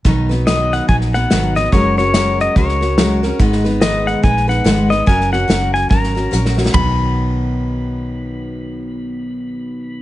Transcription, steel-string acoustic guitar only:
X:1
M:4/4
L:1/8
Q:"Swing" 1/4=144
K:B
V:1 name="Steel-string acoustic guitar"
[B,,D,F,B,DB] [F,B,DB] [B,,D,F,B,DB]2 [F,B,DB] [F,B,DB] [B,,D,F,B,DB] [F,B,DB] | [F,G,CFA] [CFA] [F,G,CFA]2 [G,CFA] [CFA] [F,G,CFA] [CFA] | [G,,D,G,B,DB] [G,B,DB] [G,,D,G,B,DB]2 [G,B,DB] [G,B,DB] [G,,D,G,B,DB] [G,B,DB] | [F,CFA] [CFA] [F,CFA]2 [F,CFA] [CFA] [F,CFA] [CFA] |
[B,,D,F,B,DB]8- | [B,,D,F,B,DB]8 |]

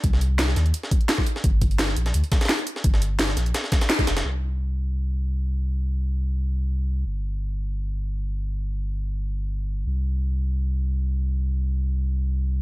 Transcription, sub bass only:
X:1
M:4/4
L:1/8
Q:1/4=171
K:Gm
V:1 name="Sub bass" clef=bass
C,,3 E,, z4 | G,,,3 B,,, D,, z3 | G,,,3 B,,, z3 F,,, | C,,8- |
C,,8 | G,,,8- | G,,,8 | C,,8- |
C,,8 |]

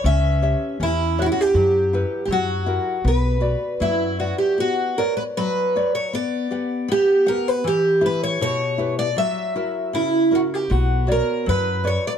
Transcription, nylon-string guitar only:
X:1
M:2/4
L:1/8
Q:1/4=79
K:Bm
V:1 name="Nylon-string guitar"
C [Gce] C [Gce] | F, [EBf] F, [EF^A] | B, [FBd] F, [FBd] | B, [Bcd] F, [Bcd] |
B, [GBf] B, [GBf] | E, [EGB] B,, [EGB] | F, [EF^A] C, [EFA] | B, [Fcd] F, [Bcd] |]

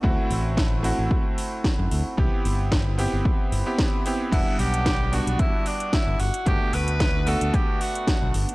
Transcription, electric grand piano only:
X:1
M:4/4
L:1/16
Q:"Swing 16ths" 1/4=112
K:G
V:1 name="Electric grand piano"
[A,CEF]6 [A,CEF]8- [A,CEF]2 | [B,CEG]6 [B,CEG]4- [B,CEG] [B,CEG]3 [B,CEG]2 | [G,B,Df]6 [G,B,DF]8 z2 | [A,B,DF]6 [A,B,DF]8- [A,B,DF]2 |]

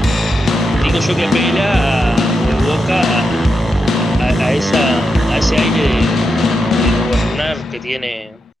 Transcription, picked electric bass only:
X:1
M:4/4
L:1/8
Q:"Swing" 1/4=141
K:C
V:1 name="Picked electric bass" clef=bass
A,,, G,,, A,,, A,,, A,,, G,, E,, A,,, | A,,, A,,, A,,, D,, A,,, E,, A,,, E,, | A,,, G,,, A,,, A,,, A,,, G,, E,, A,,, | A,,, A,,, A,,, D,, A,,, E,, A,,, E,, |
A,,, A,,, z6 |]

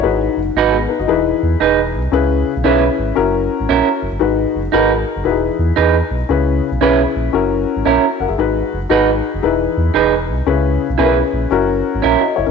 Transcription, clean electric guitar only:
X:1
M:4/4
L:1/8
Q:"Swing" 1/4=115
K:G#m
V:1 name="Clean electric guitar"
z2 [DFB] z3 [DGB] z | z2 [CEB] z3 [CEA] z | z2 [DFB] z3 [DGB] z | z2 [CEB] z3 [CEA] z |
z2 [DFB] z3 [DGB] z | z2 [EGB] z3 [CEA] z |]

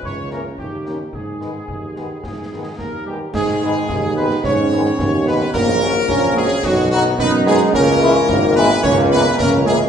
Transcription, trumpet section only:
X:1
M:2/4
L:1/8
Q:1/4=109
K:G#m
V:1 name="Trumpet section"
c A =G G | G4- | G2 A =G | G3 B |
c3 B | A3 G | F F B G | A3 B |
c B A G |]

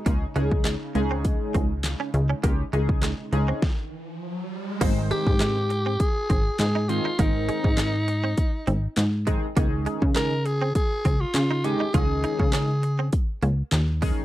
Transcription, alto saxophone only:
X:1
M:4/4
L:1/16
Q:1/4=101
K:Ab
V:1 name="Alto saxophone"
z16 | z16 | z2 G6 A4 A2 F2 | E12 z4 |
z4 B2 A2 A3 F3 G2 | A4 A4 z8 |]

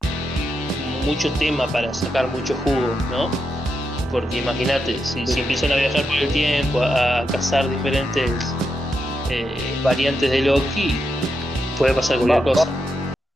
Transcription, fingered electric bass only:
X:1
M:4/4
L:1/8
Q:1/4=91
K:Em
V:1 name="Fingered electric bass" clef=bass
E,,, D,, E,,, B,,, D,, E,,, F,,,2 | A,,, E,,,2 D,, E,,, C,, E,,, E,,, | E,,, D,, E,,, B,,, D,, E,,, F,,,2 | A,,, E,,,2 D,, E,,, C,, E,,, E,,, |
E,,, D,, E,,, B,,, D,, E,,, F,,,2 |]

